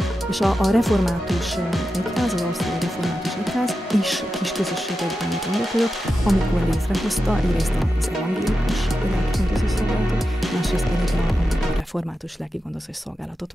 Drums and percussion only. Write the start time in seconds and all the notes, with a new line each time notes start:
0.10 cross-stick
0.21 closed hi-hat
0.43 kick, snare
0.64 open hi-hat
0.75 cross-stick
0.86 kick, snare
1.08 cross-stick, closed hi-hat
1.29 kick, snare
1.41 cross-stick
1.51 open hi-hat
1.73 kick, snare
1.95 closed hi-hat
2.06 cross-stick
2.16 kick, snare
2.38 open hi-hat
2.60 kick, snare
2.82 snare, closed hi-hat
3.03 kick, snare
3.25 snare, open hi-hat
3.47 kick, snare
3.69 snare, closed hi-hat
3.90 kick, snare
4.12 snare, open hi-hat
4.34 kick, snare
4.45 snare
4.56 snare, closed hi-hat
4.67 snare
4.77 kick, snare
4.88 snare
4.99 snare, open hi-hat
5.10 snare
5.21 kick, snare
5.32 snare
5.43 snare, closed hi-hat
5.54 snare
5.64 snare
5.79 snare
5.93 snare
6.08 kick, crash
6.30 cross-stick, closed hi-hat
6.62 cross-stick
6.73 kick, closed hi-hat
6.95 snare
7.06 cross-stick
7.16 closed hi-hat
7.60 open hi-hat
7.71 cross-stick
7.82 kick
8.04 cross-stick, closed hi-hat
8.36 cross-stick
8.47 closed hi-hat
8.69 snare
8.91 closed hi-hat
9.02 cross-stick
9.34 kick, open hi-hat
9.56 kick
9.77 cross-stick, closed hi-hat
10.10 cross-stick
10.21 kick, closed hi-hat
10.43 snare
10.54 cross-stick
10.64 closed hi-hat
11.08 open hi-hat
11.19 cross-stick
11.30 kick
11.51 cross-stick, closed hi-hat